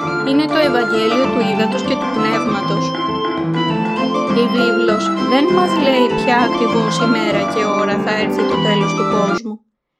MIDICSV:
0, 0, Header, 1, 6, 480
1, 0, Start_track
1, 0, Tempo, 302877
1, 41, Time_signature, 4, 2, 24, 8
1, 14862, End_track
2, 0, Start_track
2, 0, Title_t, "Tin whistle"
2, 0, Program_c, 0, 75
2, 118, Note_on_c, 0, 89, 117
2, 352, Note_off_c, 0, 89, 0
2, 805, Note_on_c, 0, 86, 83
2, 972, Note_off_c, 0, 86, 0
2, 981, Note_on_c, 0, 89, 94
2, 1245, Note_off_c, 0, 89, 0
2, 1281, Note_on_c, 0, 89, 97
2, 1492, Note_on_c, 0, 88, 112
2, 1516, Note_off_c, 0, 89, 0
2, 1768, Note_on_c, 0, 86, 94
2, 1792, Note_off_c, 0, 88, 0
2, 1976, Note_on_c, 0, 81, 105
2, 2000, Note_off_c, 0, 86, 0
2, 2244, Note_on_c, 0, 79, 90
2, 2267, Note_off_c, 0, 81, 0
2, 2437, Note_on_c, 0, 81, 110
2, 2460, Note_off_c, 0, 79, 0
2, 2722, Note_on_c, 0, 84, 95
2, 2746, Note_off_c, 0, 81, 0
2, 2945, Note_on_c, 0, 86, 94
2, 2969, Note_off_c, 0, 84, 0
2, 3237, Note_on_c, 0, 84, 86
2, 3261, Note_off_c, 0, 86, 0
2, 3431, Note_off_c, 0, 84, 0
2, 3446, Note_on_c, 0, 88, 113
2, 3700, Note_on_c, 0, 86, 91
2, 3724, Note_off_c, 0, 88, 0
2, 3903, Note_off_c, 0, 86, 0
2, 3922, Note_on_c, 0, 86, 90
2, 3990, Note_on_c, 0, 84, 97
2, 4005, Note_off_c, 0, 86, 0
2, 5292, Note_off_c, 0, 84, 0
2, 5630, Note_on_c, 0, 83, 87
2, 5812, Note_off_c, 0, 83, 0
2, 5812, Note_on_c, 0, 83, 100
2, 5872, Note_on_c, 0, 81, 109
2, 5887, Note_off_c, 0, 83, 0
2, 6283, Note_on_c, 0, 84, 115
2, 6307, Note_off_c, 0, 81, 0
2, 6568, Note_on_c, 0, 86, 86
2, 6592, Note_off_c, 0, 84, 0
2, 6747, Note_off_c, 0, 86, 0
2, 6756, Note_on_c, 0, 86, 100
2, 6825, Note_on_c, 0, 84, 108
2, 6841, Note_off_c, 0, 86, 0
2, 7222, Note_on_c, 0, 89, 102
2, 7246, Note_off_c, 0, 84, 0
2, 7697, Note_off_c, 0, 89, 0
2, 7707, Note_on_c, 0, 88, 127
2, 8170, Note_off_c, 0, 88, 0
2, 8178, Note_on_c, 0, 84, 125
2, 8645, Note_off_c, 0, 84, 0
2, 8661, Note_on_c, 0, 84, 98
2, 9137, Note_on_c, 0, 81, 89
2, 9161, Note_off_c, 0, 84, 0
2, 9395, Note_on_c, 0, 83, 94
2, 9419, Note_off_c, 0, 81, 0
2, 9608, Note_off_c, 0, 83, 0
2, 9618, Note_on_c, 0, 83, 103
2, 9685, Note_on_c, 0, 81, 112
2, 9700, Note_off_c, 0, 83, 0
2, 10083, Note_off_c, 0, 81, 0
2, 10104, Note_on_c, 0, 84, 117
2, 10372, Note_on_c, 0, 86, 97
2, 10396, Note_off_c, 0, 84, 0
2, 10592, Note_on_c, 0, 84, 98
2, 10616, Note_off_c, 0, 86, 0
2, 11087, Note_on_c, 0, 89, 91
2, 11111, Note_off_c, 0, 84, 0
2, 11361, Note_on_c, 0, 88, 81
2, 11385, Note_off_c, 0, 89, 0
2, 11571, Note_off_c, 0, 88, 0
2, 11587, Note_on_c, 0, 88, 101
2, 11646, Note_on_c, 0, 86, 110
2, 11661, Note_off_c, 0, 88, 0
2, 12473, Note_off_c, 0, 86, 0
2, 13277, Note_on_c, 0, 84, 101
2, 13476, Note_on_c, 0, 86, 117
2, 13499, Note_off_c, 0, 84, 0
2, 13529, Note_on_c, 0, 83, 127
2, 13545, Note_off_c, 0, 86, 0
2, 13934, Note_off_c, 0, 83, 0
2, 13943, Note_on_c, 0, 86, 125
2, 14227, Note_on_c, 0, 88, 99
2, 14251, Note_off_c, 0, 86, 0
2, 14439, Note_on_c, 0, 86, 111
2, 14463, Note_off_c, 0, 88, 0
2, 14729, Note_on_c, 0, 89, 96
2, 14753, Note_off_c, 0, 86, 0
2, 14862, Note_off_c, 0, 89, 0
2, 14862, End_track
3, 0, Start_track
3, 0, Title_t, "Mandolin"
3, 0, Program_c, 1, 25
3, 12, Note_on_c, 1, 77, 74
3, 278, Note_off_c, 1, 77, 0
3, 770, Note_on_c, 1, 74, 91
3, 976, Note_off_c, 1, 74, 0
3, 983, Note_on_c, 1, 77, 83
3, 1246, Note_off_c, 1, 77, 0
3, 1266, Note_on_c, 1, 77, 83
3, 1466, Note_off_c, 1, 77, 0
3, 1478, Note_on_c, 1, 76, 86
3, 1735, Note_off_c, 1, 76, 0
3, 1749, Note_on_c, 1, 74, 80
3, 1950, Note_off_c, 1, 74, 0
3, 1957, Note_on_c, 1, 69, 77
3, 2215, Note_off_c, 1, 69, 0
3, 2224, Note_on_c, 1, 67, 74
3, 2427, Note_off_c, 1, 67, 0
3, 2453, Note_on_c, 1, 69, 83
3, 2705, Note_off_c, 1, 69, 0
3, 2733, Note_on_c, 1, 72, 81
3, 2910, Note_off_c, 1, 72, 0
3, 2917, Note_on_c, 1, 74, 77
3, 3178, Note_off_c, 1, 74, 0
3, 3189, Note_on_c, 1, 72, 80
3, 3392, Note_on_c, 1, 76, 76
3, 3413, Note_off_c, 1, 72, 0
3, 3656, Note_off_c, 1, 76, 0
3, 3662, Note_on_c, 1, 74, 68
3, 3869, Note_off_c, 1, 74, 0
3, 3895, Note_on_c, 1, 72, 64
3, 5278, Note_off_c, 1, 72, 0
3, 5604, Note_on_c, 1, 71, 65
3, 5825, Note_off_c, 1, 71, 0
3, 5837, Note_on_c, 1, 69, 70
3, 6084, Note_off_c, 1, 69, 0
3, 6108, Note_on_c, 1, 71, 78
3, 6270, Note_off_c, 1, 71, 0
3, 6277, Note_on_c, 1, 72, 87
3, 6543, Note_off_c, 1, 72, 0
3, 6579, Note_on_c, 1, 74, 86
3, 6760, Note_off_c, 1, 74, 0
3, 6767, Note_on_c, 1, 72, 85
3, 7257, Note_on_c, 1, 77, 96
3, 7271, Note_off_c, 1, 72, 0
3, 7707, Note_off_c, 1, 77, 0
3, 7740, Note_on_c, 1, 76, 86
3, 8188, Note_off_c, 1, 76, 0
3, 8210, Note_on_c, 1, 72, 84
3, 8673, Note_off_c, 1, 72, 0
3, 8692, Note_on_c, 1, 72, 83
3, 8827, Note_off_c, 1, 72, 0
3, 8846, Note_on_c, 1, 72, 75
3, 9014, Note_off_c, 1, 72, 0
3, 9046, Note_on_c, 1, 72, 79
3, 9182, Note_off_c, 1, 72, 0
3, 9188, Note_on_c, 1, 69, 69
3, 9447, Note_off_c, 1, 69, 0
3, 9453, Note_on_c, 1, 71, 71
3, 9652, Note_off_c, 1, 71, 0
3, 9658, Note_on_c, 1, 69, 89
3, 10104, Note_off_c, 1, 69, 0
3, 10147, Note_on_c, 1, 72, 70
3, 10395, Note_off_c, 1, 72, 0
3, 10420, Note_on_c, 1, 74, 89
3, 10611, Note_off_c, 1, 74, 0
3, 10617, Note_on_c, 1, 72, 79
3, 10757, Note_off_c, 1, 72, 0
3, 10776, Note_on_c, 1, 72, 79
3, 10899, Note_off_c, 1, 72, 0
3, 10918, Note_on_c, 1, 72, 78
3, 11075, Note_off_c, 1, 72, 0
3, 11106, Note_on_c, 1, 77, 75
3, 11356, Note_off_c, 1, 77, 0
3, 11362, Note_on_c, 1, 76, 67
3, 11557, Note_off_c, 1, 76, 0
3, 11572, Note_on_c, 1, 74, 80
3, 12466, Note_off_c, 1, 74, 0
3, 13251, Note_on_c, 1, 72, 71
3, 13457, Note_off_c, 1, 72, 0
3, 13487, Note_on_c, 1, 71, 78
3, 13932, Note_off_c, 1, 71, 0
3, 13958, Note_on_c, 1, 74, 80
3, 14213, Note_off_c, 1, 74, 0
3, 14264, Note_on_c, 1, 76, 92
3, 14445, Note_off_c, 1, 76, 0
3, 14451, Note_on_c, 1, 74, 87
3, 14699, Note_off_c, 1, 74, 0
3, 14716, Note_on_c, 1, 77, 88
3, 14862, Note_off_c, 1, 77, 0
3, 14862, End_track
4, 0, Start_track
4, 0, Title_t, "Alto saxophone"
4, 0, Program_c, 2, 65
4, 42, Note_on_c, 2, 65, 82
4, 314, Note_off_c, 2, 65, 0
4, 783, Note_on_c, 2, 62, 81
4, 995, Note_on_c, 2, 65, 89
4, 1019, Note_off_c, 2, 62, 0
4, 1246, Note_off_c, 2, 65, 0
4, 1256, Note_on_c, 2, 65, 73
4, 1465, Note_on_c, 2, 64, 74
4, 1489, Note_off_c, 2, 65, 0
4, 1758, Note_on_c, 2, 62, 87
4, 1782, Note_off_c, 2, 64, 0
4, 1951, Note_on_c, 2, 57, 77
4, 1974, Note_off_c, 2, 62, 0
4, 2230, Note_on_c, 2, 55, 73
4, 2254, Note_off_c, 2, 57, 0
4, 2427, Note_on_c, 2, 57, 84
4, 2451, Note_off_c, 2, 55, 0
4, 2703, Note_on_c, 2, 60, 77
4, 2727, Note_off_c, 2, 57, 0
4, 2917, Note_off_c, 2, 60, 0
4, 2926, Note_on_c, 2, 62, 64
4, 3178, Note_on_c, 2, 60, 72
4, 3201, Note_off_c, 2, 62, 0
4, 3404, Note_on_c, 2, 64, 70
4, 3428, Note_off_c, 2, 60, 0
4, 3882, Note_on_c, 2, 60, 70
4, 3905, Note_off_c, 2, 64, 0
4, 5335, Note_off_c, 2, 60, 0
4, 5604, Note_on_c, 2, 59, 81
4, 5804, Note_off_c, 2, 59, 0
4, 5820, Note_on_c, 2, 57, 84
4, 6311, Note_on_c, 2, 60, 88
4, 6335, Note_off_c, 2, 57, 0
4, 6561, Note_on_c, 2, 62, 89
4, 6585, Note_off_c, 2, 60, 0
4, 6778, Note_on_c, 2, 60, 82
4, 6802, Note_off_c, 2, 62, 0
4, 7259, Note_on_c, 2, 65, 93
4, 7282, Note_off_c, 2, 60, 0
4, 7533, Note_off_c, 2, 65, 0
4, 7561, Note_on_c, 2, 65, 95
4, 7777, Note_on_c, 2, 64, 88
4, 7801, Note_off_c, 2, 65, 0
4, 8224, Note_on_c, 2, 60, 87
4, 8248, Note_off_c, 2, 64, 0
4, 8695, Note_off_c, 2, 60, 0
4, 8705, Note_on_c, 2, 60, 81
4, 9171, Note_on_c, 2, 57, 69
4, 9195, Note_off_c, 2, 60, 0
4, 9467, Note_on_c, 2, 59, 78
4, 9490, Note_off_c, 2, 57, 0
4, 9668, Note_off_c, 2, 59, 0
4, 9681, Note_on_c, 2, 57, 72
4, 10168, Note_on_c, 2, 60, 81
4, 10191, Note_off_c, 2, 57, 0
4, 10429, Note_on_c, 2, 62, 75
4, 10453, Note_off_c, 2, 60, 0
4, 10634, Note_on_c, 2, 60, 79
4, 10658, Note_off_c, 2, 62, 0
4, 11101, Note_on_c, 2, 65, 90
4, 11125, Note_off_c, 2, 60, 0
4, 11386, Note_on_c, 2, 64, 92
4, 11410, Note_off_c, 2, 65, 0
4, 11574, Note_off_c, 2, 64, 0
4, 11584, Note_on_c, 2, 62, 83
4, 12472, Note_off_c, 2, 62, 0
4, 13299, Note_on_c, 2, 60, 79
4, 13490, Note_on_c, 2, 59, 89
4, 13513, Note_off_c, 2, 60, 0
4, 13972, Note_on_c, 2, 62, 101
4, 13996, Note_off_c, 2, 59, 0
4, 14448, Note_off_c, 2, 62, 0
4, 14457, Note_on_c, 2, 62, 84
4, 14718, Note_on_c, 2, 65, 96
4, 14742, Note_off_c, 2, 62, 0
4, 14862, Note_off_c, 2, 65, 0
4, 14862, End_track
5, 0, Start_track
5, 0, Title_t, "Grand piano"
5, 0, Program_c, 3, 0
5, 19, Note_on_c, 3, 50, 63
5, 302, Note_on_c, 3, 57, 52
5, 510, Note_off_c, 3, 57, 0
5, 514, Note_on_c, 3, 62, 53
5, 782, Note_off_c, 3, 62, 0
5, 795, Note_on_c, 3, 65, 45
5, 995, Note_on_c, 3, 69, 69
5, 998, Note_off_c, 3, 65, 0
5, 1263, Note_off_c, 3, 69, 0
5, 1269, Note_on_c, 3, 65, 60
5, 1476, Note_off_c, 3, 65, 0
5, 1481, Note_on_c, 3, 57, 65
5, 1745, Note_on_c, 3, 65, 50
5, 1747, Note_off_c, 3, 57, 0
5, 1899, Note_off_c, 3, 50, 0
5, 1954, Note_on_c, 3, 43, 57
5, 1955, Note_off_c, 3, 65, 0
5, 2219, Note_on_c, 3, 50, 55
5, 2433, Note_off_c, 3, 50, 0
5, 2437, Note_on_c, 3, 55, 49
5, 2708, Note_off_c, 3, 55, 0
5, 2708, Note_on_c, 3, 59, 54
5, 2918, Note_on_c, 3, 62, 66
5, 2919, Note_off_c, 3, 59, 0
5, 3184, Note_on_c, 3, 59, 58
5, 3190, Note_off_c, 3, 62, 0
5, 3398, Note_off_c, 3, 59, 0
5, 3408, Note_on_c, 3, 50, 65
5, 3669, Note_on_c, 3, 59, 55
5, 3676, Note_off_c, 3, 50, 0
5, 3832, Note_off_c, 3, 43, 0
5, 3881, Note_off_c, 3, 59, 0
5, 3890, Note_on_c, 3, 45, 49
5, 4144, Note_on_c, 3, 52, 52
5, 4360, Note_off_c, 3, 52, 0
5, 4368, Note_on_c, 3, 60, 55
5, 4638, Note_off_c, 3, 60, 0
5, 4663, Note_on_c, 3, 64, 52
5, 4861, Note_off_c, 3, 64, 0
5, 4877, Note_on_c, 3, 69, 66
5, 5134, Note_off_c, 3, 69, 0
5, 5143, Note_on_c, 3, 64, 58
5, 5341, Note_off_c, 3, 64, 0
5, 5379, Note_on_c, 3, 52, 54
5, 5625, Note_off_c, 3, 52, 0
5, 5640, Note_on_c, 3, 64, 50
5, 5762, Note_off_c, 3, 45, 0
5, 5831, Note_off_c, 3, 64, 0
5, 5853, Note_on_c, 3, 41, 62
5, 5856, Note_on_c, 3, 29, 48
5, 6306, Note_off_c, 3, 41, 0
5, 6333, Note_on_c, 3, 60, 48
5, 6349, Note_on_c, 3, 69, 51
5, 6351, Note_on_c, 3, 65, 41
5, 6706, Note_off_c, 3, 60, 0
5, 6716, Note_off_c, 3, 69, 0
5, 6717, Note_off_c, 3, 65, 0
5, 6811, Note_on_c, 3, 36, 82
5, 7264, Note_off_c, 3, 36, 0
5, 7267, Note_on_c, 3, 65, 53
5, 7270, Note_on_c, 3, 60, 56
5, 7283, Note_on_c, 3, 69, 62
5, 7650, Note_off_c, 3, 65, 0
5, 7652, Note_off_c, 3, 60, 0
5, 7660, Note_off_c, 3, 69, 0
5, 7698, Note_off_c, 3, 29, 0
5, 7745, Note_on_c, 3, 36, 69
5, 8210, Note_off_c, 3, 36, 0
5, 8213, Note_on_c, 3, 60, 45
5, 8219, Note_on_c, 3, 64, 41
5, 8224, Note_on_c, 3, 67, 51
5, 8601, Note_off_c, 3, 60, 0
5, 8605, Note_off_c, 3, 64, 0
5, 8607, Note_off_c, 3, 67, 0
5, 8709, Note_on_c, 3, 31, 79
5, 9171, Note_off_c, 3, 31, 0
5, 9206, Note_on_c, 3, 60, 63
5, 9215, Note_on_c, 3, 67, 62
5, 9216, Note_on_c, 3, 64, 51
5, 9579, Note_off_c, 3, 60, 0
5, 9585, Note_off_c, 3, 64, 0
5, 9585, Note_off_c, 3, 67, 0
5, 9689, Note_on_c, 3, 38, 64
5, 9690, Note_on_c, 3, 26, 57
5, 10140, Note_off_c, 3, 38, 0
5, 10147, Note_on_c, 3, 62, 49
5, 10160, Note_on_c, 3, 64, 43
5, 10171, Note_on_c, 3, 65, 52
5, 10527, Note_off_c, 3, 62, 0
5, 10534, Note_off_c, 3, 64, 0
5, 10541, Note_off_c, 3, 65, 0
5, 10645, Note_on_c, 3, 33, 89
5, 11095, Note_off_c, 3, 33, 0
5, 11099, Note_on_c, 3, 62, 60
5, 11100, Note_on_c, 3, 64, 55
5, 11102, Note_on_c, 3, 65, 67
5, 11480, Note_off_c, 3, 62, 0
5, 11481, Note_off_c, 3, 64, 0
5, 11482, Note_off_c, 3, 65, 0
5, 11525, Note_off_c, 3, 26, 0
5, 11565, Note_on_c, 3, 31, 62
5, 11568, Note_on_c, 3, 43, 66
5, 12035, Note_off_c, 3, 43, 0
5, 12043, Note_on_c, 3, 59, 47
5, 12047, Note_on_c, 3, 62, 43
5, 12055, Note_on_c, 3, 67, 53
5, 12429, Note_off_c, 3, 59, 0
5, 12432, Note_off_c, 3, 62, 0
5, 12436, Note_off_c, 3, 67, 0
5, 12532, Note_on_c, 3, 38, 73
5, 12990, Note_on_c, 3, 59, 56
5, 12995, Note_off_c, 3, 38, 0
5, 12997, Note_on_c, 3, 62, 52
5, 13001, Note_on_c, 3, 67, 66
5, 13380, Note_off_c, 3, 59, 0
5, 13384, Note_off_c, 3, 62, 0
5, 13387, Note_off_c, 3, 67, 0
5, 13419, Note_off_c, 3, 31, 0
5, 13502, Note_on_c, 3, 28, 63
5, 13502, Note_on_c, 3, 40, 56
5, 13947, Note_on_c, 3, 62, 46
5, 13950, Note_on_c, 3, 64, 40
5, 13959, Note_off_c, 3, 40, 0
5, 13960, Note_on_c, 3, 67, 53
5, 14337, Note_off_c, 3, 62, 0
5, 14339, Note_off_c, 3, 64, 0
5, 14345, Note_off_c, 3, 67, 0
5, 14443, Note_on_c, 3, 35, 76
5, 14862, Note_off_c, 3, 28, 0
5, 14862, Note_off_c, 3, 35, 0
5, 14862, End_track
6, 0, Start_track
6, 0, Title_t, "Bodhran"
6, 57, Note_on_c, 9, 64, 77
6, 216, Note_off_c, 9, 64, 0
6, 318, Note_on_c, 9, 64, 56
6, 426, Note_off_c, 9, 64, 0
6, 426, Note_on_c, 9, 64, 62
6, 535, Note_off_c, 9, 64, 0
6, 535, Note_on_c, 9, 64, 77
6, 694, Note_off_c, 9, 64, 0
6, 806, Note_on_c, 9, 64, 54
6, 964, Note_off_c, 9, 64, 0
6, 1014, Note_on_c, 9, 64, 77
6, 1173, Note_off_c, 9, 64, 0
6, 1393, Note_on_c, 9, 64, 47
6, 1499, Note_off_c, 9, 64, 0
6, 1499, Note_on_c, 9, 64, 72
6, 1658, Note_off_c, 9, 64, 0
6, 1766, Note_on_c, 9, 64, 65
6, 1925, Note_off_c, 9, 64, 0
6, 1965, Note_on_c, 9, 64, 77
6, 2123, Note_off_c, 9, 64, 0
6, 2232, Note_on_c, 9, 64, 53
6, 2342, Note_off_c, 9, 64, 0
6, 2342, Note_on_c, 9, 64, 51
6, 2454, Note_off_c, 9, 64, 0
6, 2454, Note_on_c, 9, 64, 65
6, 2612, Note_off_c, 9, 64, 0
6, 2726, Note_on_c, 9, 64, 56
6, 2885, Note_off_c, 9, 64, 0
6, 2927, Note_on_c, 9, 64, 80
6, 3086, Note_off_c, 9, 64, 0
6, 3202, Note_on_c, 9, 64, 65
6, 3306, Note_off_c, 9, 64, 0
6, 3306, Note_on_c, 9, 64, 46
6, 3427, Note_off_c, 9, 64, 0
6, 3427, Note_on_c, 9, 64, 81
6, 3586, Note_off_c, 9, 64, 0
6, 3700, Note_on_c, 9, 64, 60
6, 3859, Note_off_c, 9, 64, 0
6, 3911, Note_on_c, 9, 64, 87
6, 4069, Note_off_c, 9, 64, 0
6, 4167, Note_on_c, 9, 64, 52
6, 4326, Note_off_c, 9, 64, 0
6, 4389, Note_on_c, 9, 64, 89
6, 4547, Note_off_c, 9, 64, 0
6, 4669, Note_on_c, 9, 64, 67
6, 4828, Note_off_c, 9, 64, 0
6, 4880, Note_on_c, 9, 64, 81
6, 5038, Note_off_c, 9, 64, 0
6, 5146, Note_on_c, 9, 64, 67
6, 5249, Note_off_c, 9, 64, 0
6, 5249, Note_on_c, 9, 64, 55
6, 5347, Note_off_c, 9, 64, 0
6, 5347, Note_on_c, 9, 64, 86
6, 5506, Note_off_c, 9, 64, 0
6, 5617, Note_on_c, 9, 64, 62
6, 5776, Note_off_c, 9, 64, 0
6, 5823, Note_on_c, 9, 64, 76
6, 5982, Note_off_c, 9, 64, 0
6, 6104, Note_on_c, 9, 64, 57
6, 6217, Note_off_c, 9, 64, 0
6, 6217, Note_on_c, 9, 64, 25
6, 6305, Note_off_c, 9, 64, 0
6, 6305, Note_on_c, 9, 64, 68
6, 6463, Note_off_c, 9, 64, 0
6, 6783, Note_on_c, 9, 64, 81
6, 6941, Note_off_c, 9, 64, 0
6, 7264, Note_on_c, 9, 64, 83
6, 7423, Note_off_c, 9, 64, 0
6, 7742, Note_on_c, 9, 64, 85
6, 7900, Note_off_c, 9, 64, 0
6, 8025, Note_on_c, 9, 64, 60
6, 8139, Note_off_c, 9, 64, 0
6, 8139, Note_on_c, 9, 64, 28
6, 8236, Note_off_c, 9, 64, 0
6, 8236, Note_on_c, 9, 64, 86
6, 8395, Note_off_c, 9, 64, 0
6, 8717, Note_on_c, 9, 64, 72
6, 8876, Note_off_c, 9, 64, 0
6, 9189, Note_on_c, 9, 64, 73
6, 9347, Note_off_c, 9, 64, 0
6, 9669, Note_on_c, 9, 64, 67
6, 9828, Note_off_c, 9, 64, 0
6, 9939, Note_on_c, 9, 64, 51
6, 10055, Note_off_c, 9, 64, 0
6, 10055, Note_on_c, 9, 64, 22
6, 10154, Note_off_c, 9, 64, 0
6, 10154, Note_on_c, 9, 64, 76
6, 10313, Note_off_c, 9, 64, 0
6, 10629, Note_on_c, 9, 64, 75
6, 10787, Note_off_c, 9, 64, 0
6, 10902, Note_on_c, 9, 64, 69
6, 11060, Note_off_c, 9, 64, 0
6, 11111, Note_on_c, 9, 64, 70
6, 11269, Note_off_c, 9, 64, 0
6, 11580, Note_on_c, 9, 64, 85
6, 11738, Note_off_c, 9, 64, 0
6, 11860, Note_on_c, 9, 64, 64
6, 11966, Note_off_c, 9, 64, 0
6, 11966, Note_on_c, 9, 64, 26
6, 12078, Note_off_c, 9, 64, 0
6, 12078, Note_on_c, 9, 64, 79
6, 12236, Note_off_c, 9, 64, 0
6, 12345, Note_on_c, 9, 64, 58
6, 12503, Note_off_c, 9, 64, 0
6, 12551, Note_on_c, 9, 64, 69
6, 12709, Note_off_c, 9, 64, 0
6, 12824, Note_on_c, 9, 64, 68
6, 12982, Note_off_c, 9, 64, 0
6, 13020, Note_on_c, 9, 64, 83
6, 13178, Note_off_c, 9, 64, 0
6, 13295, Note_on_c, 9, 64, 71
6, 13453, Note_off_c, 9, 64, 0
6, 13495, Note_on_c, 9, 64, 91
6, 13653, Note_off_c, 9, 64, 0
6, 13752, Note_on_c, 9, 64, 57
6, 13858, Note_off_c, 9, 64, 0
6, 13858, Note_on_c, 9, 64, 26
6, 13959, Note_off_c, 9, 64, 0
6, 13959, Note_on_c, 9, 64, 79
6, 14118, Note_off_c, 9, 64, 0
6, 14435, Note_on_c, 9, 64, 87
6, 14593, Note_off_c, 9, 64, 0
6, 14707, Note_on_c, 9, 64, 69
6, 14862, Note_off_c, 9, 64, 0
6, 14862, End_track
0, 0, End_of_file